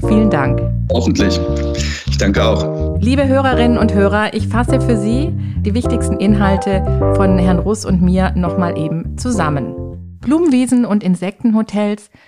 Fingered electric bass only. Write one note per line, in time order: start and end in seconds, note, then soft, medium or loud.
0.03 0.26 A#1 loud
0.47 0.58 A#1 medium
0.61 0.84 A#1 medium
0.90 1.13 F2 medium
1.19 1.42 E2 medium
1.48 1.71 D2 medium
1.78 1.89 D2 medium
2.07 2.18 C#2 medium
2.22 2.33 D2 medium
2.36 2.59 D#2 loud
2.80 2.91 D#2 loud
2.94 3.17 F2 medium
3.23 3.46 G2 medium
3.52 3.75 D#2 medium
3.81 4.15 F2 medium
4.40 4.51 G2 medium
4.54 4.65 B1 medium
4.69 4.91 C2 loud
5.12 5.24 C2 medium
5.27 5.50 G2 medium
5.56 5.79 F2 medium
5.85 5.96 E2 medium
6.00 6.11 E2 medium
6.29 6.40 C2 medium
6.44 6.55 E2 medium
6.73 6.84 D2 medium
6.87 6.98 C2 medium
7.02 7.24 G1 loud
7.30 7.64 B1 medium
7.89 8.00 D2 medium
8.03 8.14 D2 medium
8.18 8.40 D2 medium
8.47 8.80 G2 loud
9.05 9.16 D2 medium
9.19 9.30 E1 medium
9.34 9.56 F1 loud
9.78 9.89 F1 medium
9.92 10.15 F2 loud
10.21 10.44 C2 medium
10.50 10.73 F2 medium
10.79 11.02 C2 medium
11.08 11.20 A1 medium
11.38 11.49 D#1 medium
11.52 11.60 E1 medium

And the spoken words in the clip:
Vielen Dank. Hoffentlich. Ich danke auch. Liebe Hörerinnen und Hörer, ich fasse für Sie die wichtigsten Inhalte von Herrn Russ und mir nochmal eben zusammen. Blumenwiesen und Insektenhotels